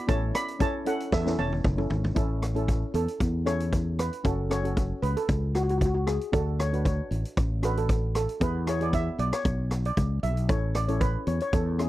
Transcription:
0.07 A1 C#4 E4 A4 C#5 A5, kick, closed hi-hat
0.35 D5 B5, cross-stick, closed hi-hat
0.48 closed hi-hat
0.59 C#4 E4 A4 C#5 A5, kick, closed hi-hat
0.85 C#4 E4 A4 F#5, closed hi-hat
1.00 closed hi-hat
1.12 E2 A4 E5, kick, snare
1.25 C#4 E4 A4, snare
1.38 E1 C#5 A5, high tom
1.52 high tom
1.64 F#1, kick, mid tom
1.77 C#4 E4 A4, mid tom
1.90 G#1, floor tom
2.04 floor tom
2.15 A1 C#4 E4 A4, kick, closed hi-hat
2.42 cross-stick, closed hi-hat
2.55 C#4 E4 A4, closed hi-hat
2.68 kick, closed hi-hat
2.94 E2 A4, closed hi-hat
3.08 closed hi-hat
3.20 E2, kick, closed hi-hat
3.45 C#4 E4 A4 C#5, cross-stick, closed hi-hat
3.60 closed hi-hat
3.73 kick, closed hi-hat
3.99 B4, cross-stick, closed hi-hat
4.13 closed hi-hat
4.24 F#1 C#4 F#4 A4, kick, closed hi-hat
4.50 C#4 F#4 A4 C#5, cross-stick, closed hi-hat
4.64 C#4 F#4 A4, closed hi-hat
4.77 kick, closed hi-hat
5.02 C#2 B4, closed hi-hat
5.17 A4, closed hi-hat
5.29 C#2, kick, closed hi-hat
5.55 F#4, cross-stick, closed hi-hat
5.63 F#4
5.69 F#4, closed hi-hat
5.78 F#4, kick, closed hi-hat
5.85 F#4
5.94 F#4
6.07 G#4, cross-stick, closed hi-hat
6.21 closed hi-hat
6.32 D2 D4 F#4 A4, kick, closed hi-hat
6.60 C#5, cross-stick, closed hi-hat
6.72 D4 F#4 B4, closed hi-hat
6.85 C#5, kick, closed hi-hat
7.11 A1, closed hi-hat
7.25 closed hi-hat
7.37 A1, kick, closed hi-hat
7.63 D4 F#4 A4 B4, cross-stick, closed hi-hat
7.77 A4, closed hi-hat
7.89 kick, closed hi-hat
8.15 A4, cross-stick, closed hi-hat
8.29 closed hi-hat
8.40 E2 B3 E4 G#4 B4, kick, closed hi-hat
8.66 B3 E4 G#4 C#5, cross-stick, closed hi-hat
8.80 B3 E4 G#4 D5, closed hi-hat
8.93 E5, kick, closed hi-hat
9.18 B1 D5, closed hi-hat
9.33 C#5, cross-stick, closed hi-hat
9.45 B1, kick, closed hi-hat
9.71 cross-stick, closed hi-hat
9.85 D5, closed hi-hat
9.97 C#2, kick, closed hi-hat
10.23 B1 E5, closed hi-hat
10.37 closed hi-hat
10.48 A1 C#4 E4 A4 C#5, kick, closed hi-hat
10.75 D5, cross-stick, closed hi-hat
10.88 C#4 E4 A4 C#5, closed hi-hat
11.01 B4, kick, closed hi-hat
11.27 E2 C#5, closed hi-hat
11.40 C#5, closed hi-hat
11.53 E2 A4, kick, closed hi-hat
11.79 C#4 E4 G#4, cross-stick, closed hi-hat

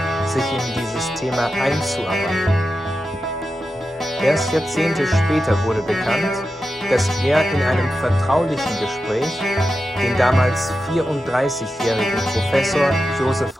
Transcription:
Already playing: E2 B2 E3
0.04 E4
0.19 E4, tabla tin, tabla ge
0.38 C#4, tabla na
0.45 E3
0.57 B3, tabla te
0.67 tabla te
0.76 E4, tabla ke
0.86 tabla te
0.95 E3, tabla na
1.00 E2
1.14 E4
1.32 B3, tabla tin
1.53 B2 G3
1.71 B3, tabla na, tabla ge
1.80 B3
1.90 tabla te
2.09 E3 G3, tabla na, tabla ge
2.28 F#3, tabla ge
2.47 E3, tabla tin, tabla ge
2.65 E3
2.85 E4, tabla tin, tabla ge
3.04 E4, tabla na
3.14 tabla ke
3.20 E2 E4, tabla na
3.42 E4, tabla na
3.61 E4, tabla te
3.74 B2
3.80 E4, tabla te
3.99 B3, tabla tin
4.17 G3, tabla na
4.28 E3
4.36 B3, tabla na, tabla ge
4.48 B3
4.56 tabla te
4.75 G3, tabla te
4.83 E3, tabla te
4.94 F#3, tabla ke
5.03 tabla te
5.12 E3, tabla tin, tabla ge
5.30 E4
5.37 E2
5.49 E4, tabla tin, tabla ge
5.68 E4, tabla na
5.77 tabla ke
5.86 F#3, tabla te
5.92 B2, tabla te
6.01 B3
6.05 G3, tabla ke
6.14 tabla te
6.24 tabla na
6.43 E3 E4
6.60 B3, tabla tin
6.81 G3
6.97 E3 B3, tabla na, tabla ge
7.09 B3
7.18 tabla ge
7.35 G3, tabla na, tabla ge
7.53 E2 F#3, tabla ge
7.72 E3, tabla tin, tabla ge
7.92 E4
8.07 B2 E4, tabla tin, tabla ge
8.28 E4, tabla na
8.38 tabla ke
8.46 E4, tabla te
8.56 C#4, tabla te
8.63 E3 B3, tabla ke
8.75 tabla te
8.83 tabla na
9.03 E4
9.15 E3
9.20 B3, tabla tin
9.39 G3, tabla na
9.57 B3, tabla na, tabla ge
9.69 E2 B3
9.76 tabla te
9.95 G3, tabla na, tabla ge
10.14 F#3, tabla ge
10.22 B2
10.32 E3, tabla tin, tabla ge
10.51 E4
10.69 E4, tabla tin, tabla ge
10.77 E3
10.87 E4, tabla na
11.07 E4, tabla te
11.15 tabla te
11.25 E4, tabla ke
11.30 E3
11.35 tabla te
11.44 tabla na
11.62 E4
11.80 E2 B3, tabla tin
11.99 G3, tabla na
12.17 B3, tabla na, tabla ge
12.26 B3
12.36 B2, tabla ge
12.54 G3, tabla te
12.63 tabla te
12.72 F#3, tabla ke
12.81 tabla te
12.89 E3, tabla tin, tabla ge
13.08 E4
13.27 E4, tabla tin, tabla ge
13.42 E3 E4, tabla na

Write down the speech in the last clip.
sich in dieses Thema einzuarbeiten. Erst Jahrzehnte später wurde bekannt, dass er in einem vertraulichen Gespräch den damals 34-jährigen Professor Josef